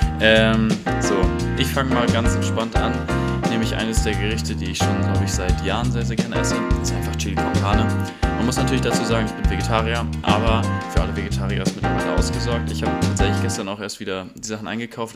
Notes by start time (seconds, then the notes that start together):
Already playing: F3 A#3 C4 D#4 G4
0.02 D#2, kick, hi-hat pedal, ride
0.20 snare, ride
0.35 C2, hi-hat pedal
0.54 ride
0.70 snare, hi-hat pedal, ride
0.86 A#1 F3 A#3 C4 D#4 G4, ride
1.03 F3 A#3 C4 D#4 F4, hi-hat pedal
1.23 D#2, kick, snare, ride
1.39 A#1, hi-hat pedal, ride
1.57 D#2, ride
1.73 hi-hat pedal
1.91 F3 A#3 C4 D#4 A#4, ride
2.08 G2, snare, hi-hat pedal, ride
2.24 G2 F3 A#3 C4 D#4 A#4, kick, snare, ride
2.41 hi-hat pedal
2.60 snare, ride
2.75 D#2 F3 A#3 C4 D#4 G4, kick, hi-hat pedal, ride
2.94 snare, ride
3.08 C2 F3 A#3 C4 D#4 F4, hi-hat pedal
3.28 ride
3.43 F3 A#3 C4 D#4 G4, snare, hi-hat pedal, ride
3.62 A#1, ride
3.79 hi-hat pedal
3.97 D#2, kick, snare, ride
4.13 A#1, hi-hat pedal, ride
4.30 D#2, ride
4.47 hi-hat pedal
4.66 ride
4.80 G2 F3 A#3 C4 D#4 G4 G5, snare, hi-hat pedal
4.98 G2 D#5
5.15 hi-hat pedal, mid tom
5.34 floor tom
5.49 D#2, kick, hi-hat pedal, ride, splash
5.68 snare, ride
5.81 C2, hi-hat pedal
6.01 ride
6.16 muted fretless electric bass stroke, snare, hi-hat pedal, ride
6.35 A#1 F3 A#3 C4 D#4 A#4, ride
6.50 F3 A#3 C4 D#4 F4, hi-hat pedal
6.70 D#2, kick, snare, ride
6.83 A#1
6.87 hi-hat pedal, ride
7.01 D#2, ride
7.21 hi-hat pedal
7.37 F3 A#3 C4 D#4 G4, ride
7.53 G2, snare, hi-hat pedal, ride
7.71 G2 F3 A#3 C4 D#4 G4, kick, snare, ride
7.89 hi-hat pedal
8.08 ride
8.22 D#2 F3 A#3 C4 D#4 G4, kick, hi-hat pedal, ride
8.42 snare, ride
8.56 C2 F3 A#3 C4 D#4 G4, hi-hat pedal
8.77 ride
8.90 F3 A#3 C4 D#4 G4, hi-hat pedal, ride
8.94 snare
9.10 A#1, ride
9.27 hi-hat pedal
9.44 D#2, kick, ride
9.59 A#1, hi-hat pedal, ride
9.77 D#2, ride
9.95 hi-hat pedal
10.13 ride
10.27 G2 F3 A#3 C4 D#4 G4 G5, snare, hi-hat pedal, ride
10.47 G2, kick, ride
10.63 C5, hi-hat pedal
10.81 snare, ride
10.97 D#2, kick, hi-hat pedal, ride
11.16 snare, ride
11.30 C2, hi-hat pedal
11.49 ride
11.65 snare, hi-hat pedal, ride
11.81 A#1 F3 A#3 C4 D#4 G4, ride
11.98 F3 A#3 C4 D#4 A#4, hi-hat pedal
12.17 D#2, kick, snare, ride
12.32 A#1, hi-hat pedal, ride
12.51 D#2, ride
12.67 hi-hat pedal
12.85 F3 A#3 C4 D#4 G4, ride
13.01 G2, snare, hi-hat pedal, ride
13.19 G2 F3 A#3 C4 D#4 G4, kick, snare, ride
13.36 hi-hat pedal
13.54 ride